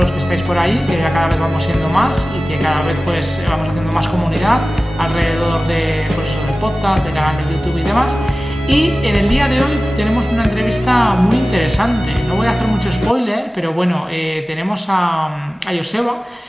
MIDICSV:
0, 0, Header, 1, 8, 480
1, 0, Start_track
1, 0, Key_signature, 4, "minor"
1, 0, Tempo, 869565
1, 12, Time_signature, 4, 2, 24, 8
1, 5292, Tempo, 860832
1, 7256, End_track
2, 0, Start_track
2, 0, Title_t, "Violin"
2, 0, Program_c, 0, 40
2, 17, Note_on_c, 0, 76, 93
2, 251, Note_on_c, 0, 78, 85
2, 259, Note_off_c, 0, 76, 0
2, 490, Note_on_c, 0, 80, 92
2, 498, Note_off_c, 0, 78, 0
2, 726, Note_off_c, 0, 80, 0
2, 732, Note_on_c, 0, 76, 99
2, 1183, Note_off_c, 0, 76, 0
2, 1208, Note_on_c, 0, 76, 101
2, 1659, Note_off_c, 0, 76, 0
2, 1695, Note_on_c, 0, 76, 89
2, 1725, Note_on_c, 0, 75, 69
2, 1734, Note_off_c, 0, 76, 0
2, 1768, Note_on_c, 0, 76, 90
2, 1776, Note_off_c, 0, 75, 0
2, 1924, Note_off_c, 0, 76, 0
2, 1930, Note_on_c, 0, 75, 90
2, 2035, Note_off_c, 0, 75, 0
2, 2173, Note_on_c, 0, 80, 83
2, 2277, Note_off_c, 0, 80, 0
2, 2409, Note_on_c, 0, 78, 94
2, 3376, Note_on_c, 0, 76, 94
2, 3384, Note_off_c, 0, 78, 0
2, 3575, Note_on_c, 0, 80, 66
2, 3584, Note_off_c, 0, 76, 0
2, 3619, Note_on_c, 0, 78, 83
2, 3627, Note_off_c, 0, 80, 0
2, 3849, Note_on_c, 0, 76, 88
2, 3858, Note_off_c, 0, 78, 0
2, 4089, Note_off_c, 0, 76, 0
2, 4092, Note_on_c, 0, 78, 83
2, 4342, Note_on_c, 0, 80, 91
2, 4350, Note_off_c, 0, 78, 0
2, 4579, Note_on_c, 0, 76, 108
2, 4587, Note_off_c, 0, 80, 0
2, 5048, Note_off_c, 0, 76, 0
2, 5052, Note_on_c, 0, 76, 106
2, 5509, Note_off_c, 0, 76, 0
2, 5538, Note_on_c, 0, 76, 96
2, 5779, Note_on_c, 0, 75, 108
2, 5788, Note_off_c, 0, 76, 0
2, 6019, Note_on_c, 0, 80, 96
2, 6028, Note_off_c, 0, 75, 0
2, 6255, Note_off_c, 0, 80, 0
2, 6260, Note_on_c, 0, 78, 108
2, 7190, Note_off_c, 0, 78, 0
2, 7218, Note_on_c, 0, 78, 109
2, 7256, Note_off_c, 0, 78, 0
2, 7256, End_track
3, 0, Start_track
3, 0, Title_t, "Grand piano"
3, 0, Program_c, 1, 0
3, 0, Control_c, 1, 64, 127
3, 11, Note_on_c, 1, 61, 72
3, 12, Note_on_c, 1, 66, 69
3, 13, Note_on_c, 1, 49, 67
3, 13, Note_on_c, 1, 69, 71
3, 17, Note_on_c, 1, 73, 77
3, 19, Control_c, 1, 64, 0
3, 130, Control_c, 1, 64, 127
3, 461, Note_off_c, 1, 61, 0
3, 462, Note_off_c, 1, 66, 0
3, 462, Note_off_c, 1, 69, 0
3, 464, Note_off_c, 1, 73, 0
3, 480, Note_on_c, 1, 61, 75
3, 483, Note_on_c, 1, 66, 61
3, 487, Note_on_c, 1, 69, 64
3, 491, Note_on_c, 1, 73, 80
3, 702, Note_off_c, 1, 49, 0
3, 936, Note_off_c, 1, 61, 0
3, 937, Note_off_c, 1, 66, 0
3, 939, Note_off_c, 1, 69, 0
3, 941, Note_off_c, 1, 73, 0
3, 957, Note_on_c, 1, 61, 70
3, 960, Note_on_c, 1, 66, 61
3, 964, Note_on_c, 1, 73, 76
3, 965, Note_on_c, 1, 69, 58
3, 1413, Note_off_c, 1, 61, 0
3, 1414, Note_off_c, 1, 66, 0
3, 1416, Note_off_c, 1, 73, 0
3, 1417, Note_off_c, 1, 69, 0
3, 1428, Note_on_c, 1, 61, 77
3, 1430, Note_on_c, 1, 66, 71
3, 1434, Note_on_c, 1, 69, 67
3, 1434, Note_on_c, 1, 70, 67
3, 1472, Note_off_c, 1, 70, 0
3, 1472, Note_on_c, 1, 71, 82
3, 1887, Note_off_c, 1, 61, 0
3, 1889, Note_off_c, 1, 66, 0
3, 1890, Note_off_c, 1, 69, 0
3, 1905, Note_on_c, 1, 60, 71
3, 1909, Note_on_c, 1, 63, 68
3, 1910, Note_off_c, 1, 71, 0
3, 1910, Note_on_c, 1, 51, 67
3, 1911, Note_on_c, 1, 44, 62
3, 1913, Note_on_c, 1, 68, 65
3, 1915, Note_on_c, 1, 72, 90
3, 1925, Control_c, 1, 64, 0
3, 2028, Control_c, 1, 64, 127
3, 2367, Note_off_c, 1, 60, 0
3, 2369, Note_off_c, 1, 63, 0
3, 2371, Note_off_c, 1, 68, 0
3, 2372, Note_off_c, 1, 72, 0
3, 2385, Note_on_c, 1, 60, 64
3, 2391, Note_on_c, 1, 63, 60
3, 2393, Note_on_c, 1, 68, 55
3, 2393, Note_on_c, 1, 69, 56
3, 2428, Note_on_c, 1, 72, 67
3, 2431, Note_off_c, 1, 69, 0
3, 2612, Note_off_c, 1, 44, 0
3, 2612, Note_off_c, 1, 51, 0
3, 2849, Note_off_c, 1, 60, 0
3, 2852, Note_off_c, 1, 63, 0
3, 2853, Note_off_c, 1, 68, 0
3, 2870, Note_off_c, 1, 72, 0
3, 2875, Note_on_c, 1, 60, 68
3, 2875, Note_on_c, 1, 63, 56
3, 2878, Note_on_c, 1, 68, 66
3, 2880, Note_on_c, 1, 75, 70
3, 3336, Note_off_c, 1, 60, 0
3, 3336, Note_off_c, 1, 63, 0
3, 3338, Note_off_c, 1, 68, 0
3, 3339, Note_off_c, 1, 75, 0
3, 3355, Note_on_c, 1, 60, 66
3, 3358, Note_on_c, 1, 51, 58
3, 3360, Note_on_c, 1, 68, 66
3, 3364, Note_on_c, 1, 72, 77
3, 3818, Note_off_c, 1, 60, 0
3, 3819, Note_off_c, 1, 51, 0
3, 3820, Note_off_c, 1, 68, 0
3, 3822, Note_off_c, 1, 72, 0
3, 3838, Note_on_c, 1, 61, 74
3, 3840, Note_on_c, 1, 44, 62
3, 3841, Note_on_c, 1, 64, 60
3, 3842, Note_on_c, 1, 68, 70
3, 3844, Note_on_c, 1, 73, 78
3, 3851, Control_c, 1, 64, 0
3, 3941, Control_c, 1, 64, 127
3, 4301, Note_off_c, 1, 61, 0
3, 4302, Note_off_c, 1, 64, 0
3, 4303, Note_off_c, 1, 68, 0
3, 4304, Note_off_c, 1, 73, 0
3, 4325, Note_on_c, 1, 61, 57
3, 4325, Note_on_c, 1, 64, 64
3, 4329, Note_on_c, 1, 68, 55
3, 4331, Note_on_c, 1, 73, 65
3, 4544, Note_off_c, 1, 44, 0
3, 4783, Note_off_c, 1, 61, 0
3, 4783, Note_off_c, 1, 64, 0
3, 4785, Note_off_c, 1, 68, 0
3, 4786, Note_off_c, 1, 73, 0
3, 4803, Note_on_c, 1, 61, 65
3, 4806, Note_on_c, 1, 64, 61
3, 4811, Note_on_c, 1, 68, 58
3, 4813, Note_on_c, 1, 73, 75
3, 5261, Note_off_c, 1, 61, 0
3, 5263, Note_off_c, 1, 64, 0
3, 5265, Note_off_c, 1, 68, 0
3, 5266, Note_off_c, 1, 73, 0
3, 5286, Note_on_c, 1, 61, 75
3, 5288, Note_on_c, 1, 64, 66
3, 5292, Note_on_c, 1, 68, 64
3, 5295, Note_on_c, 1, 73, 83
3, 5745, Note_off_c, 1, 61, 0
3, 5746, Note_off_c, 1, 64, 0
3, 5748, Note_off_c, 1, 68, 0
3, 5750, Note_off_c, 1, 73, 0
3, 5769, Note_on_c, 1, 63, 73
3, 5771, Note_on_c, 1, 66, 76
3, 5775, Note_on_c, 1, 71, 68
3, 5776, Control_c, 1, 64, 0
3, 5776, Note_on_c, 1, 75, 80
3, 5876, Control_c, 1, 64, 127
3, 6225, Note_off_c, 1, 63, 0
3, 6226, Note_off_c, 1, 66, 0
3, 6229, Note_off_c, 1, 71, 0
3, 6229, Note_off_c, 1, 75, 0
3, 6247, Note_on_c, 1, 63, 69
3, 6249, Note_on_c, 1, 66, 63
3, 6252, Note_on_c, 1, 71, 66
3, 6256, Note_on_c, 1, 75, 74
3, 6704, Note_off_c, 1, 63, 0
3, 6706, Note_off_c, 1, 66, 0
3, 6707, Note_off_c, 1, 71, 0
3, 6709, Note_off_c, 1, 75, 0
3, 6721, Note_on_c, 1, 63, 77
3, 6725, Note_on_c, 1, 66, 59
3, 6725, Note_on_c, 1, 71, 60
3, 6730, Note_on_c, 1, 75, 79
3, 7180, Note_off_c, 1, 63, 0
3, 7181, Note_off_c, 1, 66, 0
3, 7182, Note_off_c, 1, 71, 0
3, 7184, Note_off_c, 1, 75, 0
3, 7199, Note_on_c, 1, 63, 77
3, 7199, Note_on_c, 1, 66, 73
3, 7204, Note_on_c, 1, 71, 66
3, 7205, Note_on_c, 1, 75, 85
3, 7256, Note_off_c, 1, 63, 0
3, 7256, Note_off_c, 1, 66, 0
3, 7256, Note_off_c, 1, 71, 0
3, 7256, Note_off_c, 1, 75, 0
3, 7256, End_track
4, 0, Start_track
4, 0, Title_t, "French horn section"
4, 0, Program_c, 2, 60
4, 7, Note_on_c, 2, 61, 115
4, 1893, Note_off_c, 2, 61, 0
4, 1921, Note_on_c, 2, 63, 119
4, 2709, Note_off_c, 2, 63, 0
4, 2882, Note_on_c, 2, 63, 99
4, 3583, Note_off_c, 2, 63, 0
4, 3847, Note_on_c, 2, 68, 111
4, 5749, Note_off_c, 2, 68, 0
4, 5770, Note_on_c, 2, 66, 127
4, 6581, Note_off_c, 2, 66, 0
4, 6728, Note_on_c, 2, 66, 111
4, 6951, Note_off_c, 2, 66, 0
4, 6968, Note_on_c, 2, 63, 122
4, 7256, Note_off_c, 2, 63, 0
4, 7256, End_track
5, 0, Start_track
5, 0, Title_t, "Clean electric guitar"
5, 0, Program_c, 3, 27
5, 0, Note_on_c, 3, 47, 87
5, 0, Note_on_c, 3, 59, 67
5, 0, Note_on_c, 3, 63, 62
5, 0, Note_on_c, 3, 71, 66
5, 14, Note_on_c, 3, 54, 72
5, 59, Note_off_c, 3, 47, 0
5, 61, Note_off_c, 3, 59, 0
5, 61, Note_off_c, 3, 63, 0
5, 61, Note_off_c, 3, 71, 0
5, 132, Note_on_c, 3, 61, 56
5, 251, Note_on_c, 3, 69, 61
5, 362, Note_off_c, 3, 61, 0
5, 369, Note_on_c, 3, 61, 61
5, 479, Note_off_c, 3, 69, 0
5, 486, Note_on_c, 3, 69, 65
5, 606, Note_on_c, 3, 66, 60
5, 718, Note_off_c, 3, 69, 0
5, 724, Note_on_c, 3, 69, 71
5, 839, Note_off_c, 3, 61, 0
5, 845, Note_on_c, 3, 61, 61
5, 956, Note_off_c, 3, 54, 0
5, 962, Note_on_c, 3, 54, 86
5, 1076, Note_off_c, 3, 61, 0
5, 1083, Note_on_c, 3, 61, 60
5, 1198, Note_off_c, 3, 69, 0
5, 1204, Note_on_c, 3, 69, 70
5, 1314, Note_off_c, 3, 61, 0
5, 1321, Note_on_c, 3, 61, 63
5, 1432, Note_off_c, 3, 69, 0
5, 1439, Note_on_c, 3, 69, 62
5, 1554, Note_off_c, 3, 66, 0
5, 1560, Note_on_c, 3, 66, 56
5, 1671, Note_off_c, 3, 69, 0
5, 1678, Note_on_c, 3, 69, 71
5, 1793, Note_off_c, 3, 61, 0
5, 1799, Note_on_c, 3, 61, 65
5, 1917, Note_on_c, 3, 44, 72
5, 1965, Note_off_c, 3, 54, 0
5, 1965, Note_off_c, 3, 69, 0
5, 1966, Note_off_c, 3, 61, 0
5, 1966, Note_off_c, 3, 66, 0
5, 2035, Note_on_c, 3, 60, 60
5, 2156, Note_on_c, 3, 68, 63
5, 2268, Note_off_c, 3, 60, 0
5, 2275, Note_on_c, 3, 60, 60
5, 2392, Note_off_c, 3, 68, 0
5, 2394, Note_on_c, 3, 68, 59
5, 2518, Note_on_c, 3, 63, 55
5, 2632, Note_off_c, 3, 68, 0
5, 2634, Note_on_c, 3, 68, 66
5, 2750, Note_off_c, 3, 60, 0
5, 2756, Note_on_c, 3, 60, 62
5, 2872, Note_off_c, 3, 44, 0
5, 2879, Note_on_c, 3, 44, 83
5, 2990, Note_off_c, 3, 60, 0
5, 2996, Note_on_c, 3, 60, 51
5, 3116, Note_off_c, 3, 68, 0
5, 3118, Note_on_c, 3, 68, 71
5, 3236, Note_off_c, 3, 60, 0
5, 3242, Note_on_c, 3, 60, 57
5, 3361, Note_off_c, 3, 68, 0
5, 3363, Note_on_c, 3, 68, 60
5, 3478, Note_off_c, 3, 63, 0
5, 3484, Note_on_c, 3, 63, 59
5, 3602, Note_off_c, 3, 68, 0
5, 3604, Note_on_c, 3, 68, 64
5, 3717, Note_off_c, 3, 60, 0
5, 3724, Note_on_c, 3, 60, 65
5, 3847, Note_on_c, 3, 49, 82
5, 3894, Note_off_c, 3, 44, 0
5, 3894, Note_off_c, 3, 60, 0
5, 3895, Note_off_c, 3, 63, 0
5, 3967, Note_on_c, 3, 61, 58
5, 4085, Note_off_c, 3, 68, 0
5, 4088, Note_on_c, 3, 68, 63
5, 4201, Note_off_c, 3, 61, 0
5, 4208, Note_on_c, 3, 61, 55
5, 4323, Note_off_c, 3, 68, 0
5, 4330, Note_on_c, 3, 68, 65
5, 4451, Note_on_c, 3, 64, 51
5, 4562, Note_off_c, 3, 68, 0
5, 4569, Note_on_c, 3, 68, 70
5, 4681, Note_off_c, 3, 61, 0
5, 4688, Note_on_c, 3, 61, 60
5, 4800, Note_off_c, 3, 49, 0
5, 4807, Note_on_c, 3, 49, 75
5, 4924, Note_off_c, 3, 61, 0
5, 4930, Note_on_c, 3, 61, 59
5, 5040, Note_off_c, 3, 68, 0
5, 5047, Note_on_c, 3, 68, 71
5, 5160, Note_off_c, 3, 61, 0
5, 5167, Note_on_c, 3, 61, 62
5, 5280, Note_off_c, 3, 68, 0
5, 5287, Note_on_c, 3, 68, 61
5, 5405, Note_off_c, 3, 64, 0
5, 5412, Note_on_c, 3, 64, 56
5, 5521, Note_off_c, 3, 68, 0
5, 5528, Note_on_c, 3, 68, 64
5, 5642, Note_off_c, 3, 61, 0
5, 5649, Note_on_c, 3, 61, 62
5, 5767, Note_on_c, 3, 47, 78
5, 5817, Note_off_c, 3, 49, 0
5, 5817, Note_off_c, 3, 61, 0
5, 5817, Note_off_c, 3, 68, 0
5, 5819, Note_off_c, 3, 64, 0
5, 5891, Note_on_c, 3, 59, 65
5, 6011, Note_on_c, 3, 71, 59
5, 6122, Note_off_c, 3, 59, 0
5, 6129, Note_on_c, 3, 59, 61
5, 6244, Note_off_c, 3, 71, 0
5, 6250, Note_on_c, 3, 71, 67
5, 6368, Note_on_c, 3, 63, 59
5, 6483, Note_off_c, 3, 71, 0
5, 6489, Note_on_c, 3, 71, 67
5, 6603, Note_off_c, 3, 59, 0
5, 6609, Note_on_c, 3, 59, 70
5, 6724, Note_off_c, 3, 47, 0
5, 6730, Note_on_c, 3, 47, 92
5, 6844, Note_off_c, 3, 59, 0
5, 6851, Note_on_c, 3, 59, 60
5, 6964, Note_off_c, 3, 71, 0
5, 6970, Note_on_c, 3, 71, 83
5, 7084, Note_off_c, 3, 59, 0
5, 7091, Note_on_c, 3, 59, 62
5, 7204, Note_off_c, 3, 71, 0
5, 7211, Note_on_c, 3, 71, 65
5, 7256, Note_off_c, 3, 47, 0
5, 7256, Note_off_c, 3, 59, 0
5, 7256, Note_off_c, 3, 63, 0
5, 7256, Note_off_c, 3, 71, 0
5, 7256, End_track
6, 0, Start_track
6, 0, Title_t, "String section"
6, 0, Program_c, 4, 48
6, 0, Note_on_c, 4, 54, 81
6, 10, Note_on_c, 4, 61, 78
6, 10, Note_on_c, 4, 69, 96
6, 1893, Note_off_c, 4, 54, 0
6, 1897, Note_off_c, 4, 61, 0
6, 1897, Note_off_c, 4, 69, 0
6, 1908, Note_on_c, 4, 60, 90
6, 1909, Note_on_c, 4, 56, 78
6, 1910, Note_on_c, 4, 51, 78
6, 3822, Note_off_c, 4, 60, 0
6, 3823, Note_off_c, 4, 51, 0
6, 3848, Note_on_c, 4, 49, 79
6, 3849, Note_on_c, 4, 64, 86
6, 5744, Note_off_c, 4, 56, 0
6, 5752, Note_off_c, 4, 49, 0
6, 5753, Note_off_c, 4, 64, 0
6, 5771, Note_on_c, 4, 54, 82
6, 5772, Note_on_c, 4, 63, 89
6, 5774, Note_on_c, 4, 59, 67
6, 7256, Note_off_c, 4, 54, 0
6, 7256, Note_off_c, 4, 59, 0
6, 7256, Note_off_c, 4, 63, 0
6, 7256, End_track
7, 0, Start_track
7, 0, Title_t, "Fingered electric bass"
7, 0, Program_c, 5, 33
7, 11, Note_on_c, 5, 30, 95
7, 344, Note_off_c, 5, 30, 0
7, 363, Note_on_c, 5, 30, 92
7, 699, Note_off_c, 5, 30, 0
7, 725, Note_on_c, 5, 30, 88
7, 946, Note_off_c, 5, 30, 0
7, 959, Note_on_c, 5, 30, 101
7, 1894, Note_off_c, 5, 30, 0
7, 1916, Note_on_c, 5, 32, 105
7, 2254, Note_off_c, 5, 32, 0
7, 2273, Note_on_c, 5, 32, 97
7, 2613, Note_off_c, 5, 32, 0
7, 2638, Note_on_c, 5, 32, 90
7, 2862, Note_off_c, 5, 32, 0
7, 2878, Note_on_c, 5, 32, 92
7, 3823, Note_off_c, 5, 32, 0
7, 3846, Note_on_c, 5, 37, 105
7, 4186, Note_off_c, 5, 37, 0
7, 4210, Note_on_c, 5, 37, 82
7, 4548, Note_off_c, 5, 37, 0
7, 4573, Note_on_c, 5, 37, 91
7, 4794, Note_off_c, 5, 37, 0
7, 4810, Note_on_c, 5, 37, 85
7, 5748, Note_off_c, 5, 37, 0
7, 5771, Note_on_c, 5, 35, 95
7, 6108, Note_off_c, 5, 35, 0
7, 6131, Note_on_c, 5, 35, 89
7, 6469, Note_off_c, 5, 35, 0
7, 6492, Note_on_c, 5, 35, 95
7, 6714, Note_off_c, 5, 35, 0
7, 6729, Note_on_c, 5, 35, 105
7, 7256, Note_off_c, 5, 35, 0
7, 7256, End_track
8, 0, Start_track
8, 0, Title_t, "Drums"
8, 11, Note_on_c, 9, 36, 96
8, 11, Note_on_c, 9, 42, 91
8, 66, Note_off_c, 9, 36, 0
8, 67, Note_off_c, 9, 42, 0
8, 249, Note_on_c, 9, 42, 80
8, 304, Note_off_c, 9, 42, 0
8, 487, Note_on_c, 9, 38, 107
8, 488, Note_on_c, 9, 42, 91
8, 542, Note_off_c, 9, 38, 0
8, 543, Note_off_c, 9, 42, 0
8, 723, Note_on_c, 9, 42, 51
8, 724, Note_on_c, 9, 36, 90
8, 778, Note_off_c, 9, 42, 0
8, 779, Note_off_c, 9, 36, 0
8, 844, Note_on_c, 9, 42, 48
8, 899, Note_off_c, 9, 42, 0
8, 960, Note_on_c, 9, 36, 88
8, 963, Note_on_c, 9, 42, 85
8, 1015, Note_off_c, 9, 36, 0
8, 1018, Note_off_c, 9, 42, 0
8, 1200, Note_on_c, 9, 36, 83
8, 1201, Note_on_c, 9, 42, 61
8, 1255, Note_off_c, 9, 36, 0
8, 1257, Note_off_c, 9, 42, 0
8, 1439, Note_on_c, 9, 42, 96
8, 1440, Note_on_c, 9, 38, 122
8, 1494, Note_off_c, 9, 42, 0
8, 1495, Note_off_c, 9, 38, 0
8, 1680, Note_on_c, 9, 42, 78
8, 1735, Note_off_c, 9, 42, 0
8, 1917, Note_on_c, 9, 36, 101
8, 1918, Note_on_c, 9, 42, 93
8, 1972, Note_off_c, 9, 36, 0
8, 1973, Note_off_c, 9, 42, 0
8, 2162, Note_on_c, 9, 42, 77
8, 2217, Note_off_c, 9, 42, 0
8, 2282, Note_on_c, 9, 42, 46
8, 2337, Note_off_c, 9, 42, 0
8, 2402, Note_on_c, 9, 38, 114
8, 2403, Note_on_c, 9, 42, 105
8, 2457, Note_off_c, 9, 38, 0
8, 2458, Note_off_c, 9, 42, 0
8, 2637, Note_on_c, 9, 42, 52
8, 2639, Note_on_c, 9, 36, 93
8, 2692, Note_off_c, 9, 42, 0
8, 2694, Note_off_c, 9, 36, 0
8, 2761, Note_on_c, 9, 42, 51
8, 2816, Note_off_c, 9, 42, 0
8, 2878, Note_on_c, 9, 36, 80
8, 2881, Note_on_c, 9, 42, 85
8, 2933, Note_off_c, 9, 36, 0
8, 2936, Note_off_c, 9, 42, 0
8, 3125, Note_on_c, 9, 42, 59
8, 3180, Note_off_c, 9, 42, 0
8, 3245, Note_on_c, 9, 38, 29
8, 3300, Note_off_c, 9, 38, 0
8, 3365, Note_on_c, 9, 42, 89
8, 3366, Note_on_c, 9, 38, 127
8, 3420, Note_off_c, 9, 42, 0
8, 3422, Note_off_c, 9, 38, 0
8, 3605, Note_on_c, 9, 42, 84
8, 3661, Note_off_c, 9, 42, 0
8, 3847, Note_on_c, 9, 36, 101
8, 3848, Note_on_c, 9, 42, 98
8, 3902, Note_off_c, 9, 36, 0
8, 3903, Note_off_c, 9, 42, 0
8, 4090, Note_on_c, 9, 42, 78
8, 4145, Note_off_c, 9, 42, 0
8, 4212, Note_on_c, 9, 42, 51
8, 4267, Note_off_c, 9, 42, 0
8, 4336, Note_on_c, 9, 38, 112
8, 4337, Note_on_c, 9, 42, 98
8, 4391, Note_off_c, 9, 38, 0
8, 4392, Note_off_c, 9, 42, 0
8, 4573, Note_on_c, 9, 36, 91
8, 4573, Note_on_c, 9, 42, 53
8, 4628, Note_off_c, 9, 36, 0
8, 4628, Note_off_c, 9, 42, 0
8, 4692, Note_on_c, 9, 42, 50
8, 4748, Note_off_c, 9, 42, 0
8, 4811, Note_on_c, 9, 36, 87
8, 4812, Note_on_c, 9, 42, 79
8, 4866, Note_off_c, 9, 36, 0
8, 4868, Note_off_c, 9, 42, 0
8, 5050, Note_on_c, 9, 36, 83
8, 5051, Note_on_c, 9, 42, 63
8, 5105, Note_off_c, 9, 36, 0
8, 5106, Note_off_c, 9, 42, 0
8, 5172, Note_on_c, 9, 38, 28
8, 5228, Note_off_c, 9, 38, 0
8, 5295, Note_on_c, 9, 42, 94
8, 5296, Note_on_c, 9, 38, 121
8, 5350, Note_off_c, 9, 42, 0
8, 5352, Note_off_c, 9, 38, 0
8, 5531, Note_on_c, 9, 42, 90
8, 5587, Note_off_c, 9, 42, 0
8, 5771, Note_on_c, 9, 36, 98
8, 5772, Note_on_c, 9, 42, 98
8, 5827, Note_off_c, 9, 36, 0
8, 5827, Note_off_c, 9, 42, 0
8, 6014, Note_on_c, 9, 42, 86
8, 6070, Note_off_c, 9, 42, 0
8, 6130, Note_on_c, 9, 42, 49
8, 6186, Note_off_c, 9, 42, 0
8, 6254, Note_on_c, 9, 38, 110
8, 6255, Note_on_c, 9, 42, 100
8, 6310, Note_off_c, 9, 38, 0
8, 6311, Note_off_c, 9, 42, 0
8, 6490, Note_on_c, 9, 42, 61
8, 6492, Note_on_c, 9, 36, 97
8, 6546, Note_off_c, 9, 42, 0
8, 6547, Note_off_c, 9, 36, 0
8, 6614, Note_on_c, 9, 42, 53
8, 6670, Note_off_c, 9, 42, 0
8, 6729, Note_on_c, 9, 36, 86
8, 6730, Note_on_c, 9, 42, 77
8, 6785, Note_off_c, 9, 36, 0
8, 6786, Note_off_c, 9, 42, 0
8, 6969, Note_on_c, 9, 42, 56
8, 7024, Note_off_c, 9, 42, 0
8, 7091, Note_on_c, 9, 38, 29
8, 7147, Note_off_c, 9, 38, 0
8, 7208, Note_on_c, 9, 42, 101
8, 7210, Note_on_c, 9, 38, 120
8, 7256, Note_off_c, 9, 38, 0
8, 7256, Note_off_c, 9, 42, 0
8, 7256, End_track
0, 0, End_of_file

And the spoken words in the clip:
los que estáis por ahí, que ya cada vez vamos siendo más y que cada vez pues vamos haciendo más comunidad alrededor de, pues eso, del podcast, del canal de YouTube y demás. Y en el día de hoy tenemos una entrevista muy interesante. No voy a hacer mucho spoiler, pero bueno, eh, tenemos a, a Joseba,